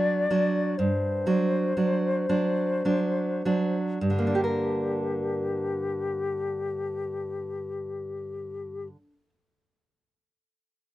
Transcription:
0.00 0.26 F#3 soft
0.00 0.26 D4 soft
0.00 0.80 D5 medium
0.31 0.74 F#3 soft
0.31 0.74 D4 soft
0.78 1.25 G2 soft
0.78 3.78 C5 medium
1.27 1.72 F#3 soft
1.27 1.72 D4 soft
1.77 2.25 F#3 soft
1.77 2.25 D4 soft
2.29 2.81 F#3 soft
2.29 2.81 D4 soft
2.85 3.41 F#3 soft
2.85 3.41 D4 soft
3.45 3.98 F#3 soft
3.45 3.98 D4 soft
4.01 8.87 G2 soft
4.01 8.87 G4 soft
4.10 8.96 D3 soft
4.19 9.04 A#3 soft
4.27 9.12 D4 soft
4.35 4.43 G4 soft
4.44 9.29 A#4 soft

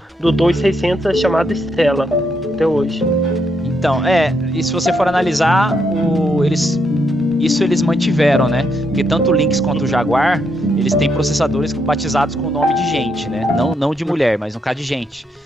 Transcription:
0.25 2.98 D2 soft
0.55 1.02 A3 soft
0.83 1.32 A2 soft
1.13 1.65 C4 soft
1.13 2.10 A4 soft
1.45 1.98 A2 soft
1.79 2.30 C4 soft
2.11 2.60 F4 soft
2.11 3.01 D5 medium
2.44 2.90 A3 soft
2.73 3.02 A2 soft
3.01 5.69 F2 soft
3.01 4.85 C5 medium
3.30 3.79 A3 soft
3.62 4.11 C3 soft
3.92 4.42 C4 soft
4.23 4.73 C3 soft
4.55 5.03 C4 soft
4.85 5.32 E4 soft
4.85 5.73 F5 medium
5.16 5.62 A3 soft
5.43 5.73 C3 soft
5.71 8.31 G2 soft
5.71 8.34 E5 medium
6.02 6.49 F3 soft
6.32 6.79 D3 soft
6.60 7.07 A#3 soft
6.90 7.37 D3 soft
7.19 7.66 A#3 soft
7.48 7.95 D4 soft
7.78 8.24 F3 soft
8.05 8.34 D3 soft
8.34 10.85 C2 soft
8.34 9.18 D5 medium
8.63 9.08 E3 soft
8.91 9.36 G2 soft
9.19 9.64 C4 soft
9.19 10.03 C5 medium
9.47 9.92 G2 soft
9.75 10.21 C4 soft
10.04 10.50 D4 soft
10.34 10.79 E3 soft
10.63 10.90 G2 soft
10.92 13.47 D2 soft
10.92 12.66 D5 medium
11.19 11.64 A3 soft
11.46 11.92 A2 soft
11.76 12.23 C4 soft
12.06 12.54 A2 soft
12.35 12.83 C4 soft
12.62 13.11 F4 soft
12.62 13.41 G5 medium
12.93 13.39 A3 soft
13.22 13.50 A2 soft
13.43 13.50 G5 soft
13.49 13.74 F2 soft
13.49 13.74 F5 medium

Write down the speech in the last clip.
do 2600 é chamado Stella até hoje. Então, é, e se você for analisar, o, eles, isso eles mantiveram, né? Porque tanto o Lynx quanto o Jaguar, eles têm processadores batizados com o nome de gente, né? Não, não de mulher, mas no caso de gente.